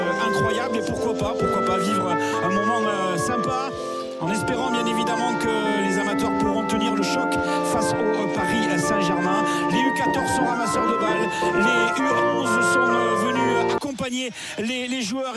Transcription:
<<
  \new Staff \with { instrumentName = "Flute" } { \time 3/4 \key c \major \tempo 4 = 131 c'''4. r4. | \key d \minor e'''4. a''8 cis'''4 | cis'''4 d'''4. r8 | a''4 a''2 |
a''4 a''4 a''4 | a''4 a''2 | a''4 a''4 a''4 | \key f \major bes''2 c'''4 |
a''2 bes''4 | c'''2 bes''8 a''8 | }
  \new Staff \with { instrumentName = "Oboe" } { \time 3/4 \key c \major c''4. r4. | \key d \minor e''4. a'8 cis''4 | cis''4 d''4. r8 | f''4 d''8. c''16 bes'4 |
a'4 e''8. d''16 e''4 | f''4 d''8. c''16 bes'4 | a'4 d''8. c''16 d''4 | \key f \major bes''4 g''8. f''16 e''4 |
a''4 f''8. e''16 d''4 | f''4 d''8. c''16 bes'8. d''16 | }
  \new Staff \with { instrumentName = "Clarinet" } { \time 3/4 \key c \major e'8 g'8 e'4 a'4 | \key d \minor g'4 d'4 e'4 | f'2~ f'8 r8 | d'4 d'2 |
cis'4 cis'4 cis'4 | d'4 d'2 | d'4 d'4 d'4 | \key f \major d'16 d'16 r16 d'16 d'16 d'16 d'16 r8 e'16 e'16 e'16 |
f'16 f'16 r16 f'16 f'16 f'16 f'16 r8 f'16 f'16 f'16 | f'2 g'4 | }
  \new Staff \with { instrumentName = "French horn" } { \clef bass \time 3/4 \key c \major g4 a8 b8 c'4 | \key d \minor bes4 a4 a4 | a2~ a8 r8 | f4 f2 |
g4 g4 g4 | f4 f2 | f4 f4 f4 | \key f \major f16 f16 r16 f16 f16 f16 f16 r8 g16 g16 g16 |
f16 f16 r16 f16 f16 f16 f16 r8 f16 f16 f16 | f2 f4 | }
  \new Staff \with { instrumentName = "Bassoon" } { \clef bass \time 3/4 \key c \major e,4 g,4 f,4 | \key d \minor g,4 a,4 a,4 | d4 e4 c4 | d,2. |
e,2. | f,2. | d,2. | \key f \major d,16 d,16 r16 d,16 d,16 d,16 d,16 r8 c,16 c,16 c,16 |
d,16 d,16 r16 d,16 d,16 d,16 d,16 r8 bes,16 bes,16 bes,16 | a,2 bes,4 | }
>>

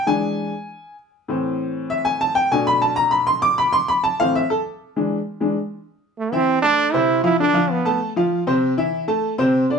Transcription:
<<
  \new Staff \with { instrumentName = "Upright piano" } { \time 4/4 \key a \minor \tempo 4 = 196 gis''2. r4 | r2 e''8 gis''8 a''8 g''8 | gis''8 b''8 a''8 bes''8 b''8 c'''8 d'''8 b''8 | c'''8 b''8 a''8 f''8 e''8 a'8 r4 |
r1 | r8 <e e' e''>4 <a a' a''>4 <c c' c''>4 <f f' f''>8 | <d d' d''>8 <f f' f''>4 <a a' a''>4 <f f' f''>4 <c c' c''>8~ | <c c' c''>8 <e e' e''>4 <a a' a''>4 <c c' c''>4 <d d' d''>8 | }
  \new Staff \with { instrumentName = "Upright piano" } { \clef bass \time 4/4 \key a \minor <e gis d'>4. r2 r8 | <a, e c'>1 | <b, a d'>1 | r4. <a, e c'>8 r2 |
<e gis d'>8 r4 <e gis d'>8 r2 | r1 | r1 | r1 | }
  \new Staff \with { instrumentName = "Trombone" } { \time 4/4 \key a \minor r1 | r1 | r1 | r1 |
r1 | a8 c'4 d'4 e'4 e'8 | d'4 b4 r2 | r1 | }
>>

